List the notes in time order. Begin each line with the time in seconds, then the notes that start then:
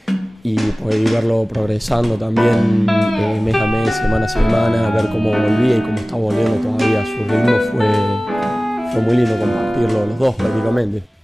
0.08 hi-hat pedal, high tom
0.57 snare
0.90 snare
1.06 snare, hi-hat pedal
1.55 floor tom
1.88 kick
2.03 floor tom, hi-hat pedal
2.37 A3 D4 F#4 G4 B4, floor tom
2.53 G2, kick, crash
2.88 E4
3.02 closed hi-hat
3.18 A2
3.35 F#2, open hi-hat
3.50 D2 G4, open hi-hat
3.85 F#4, snare, ride
4.35 A3 C#4 E4 G#4
4.49 F#2, open hi-hat
4.85 C#4
4.99 D#4, closed hi-hat
5.31 G3 A3 D#4 F#4, muted upright bass stroke
5.47 B1, open hi-hat
5.97 cross-stick, closed hi-hat
6.30 D#2 G3 A3 D4 G4, open hi-hat
6.46 E2, open hi-hat
6.79 G4, snare, ride
7.28 G3 A3 D4 F#4, open hi-hat
7.44 B2 B4, open hi-hat
7.80 A4
7.94 cross-stick, closed hi-hat
8.27 D#2 G#3 B3 D4 E4 G#4
8.42 E2, open hi-hat
8.78 E4
8.91 F4, closed hi-hat
9.08 snare
9.25 snare, open hi-hat
9.41 B1 G#3 B3 D4 F4, open hi-hat
9.74 kick
9.89 cross-stick, closed hi-hat
10.23 open hi-hat
10.39 A1 B3 C4 E4 G4, open hi-hat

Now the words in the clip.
y poder verlo progresando también eh, mes a mes, semana a semana, ver cómo volvía y cómo está volviendo todavía a su ritmo, fue, fue muy lindo compartirlo los dos prácticamente.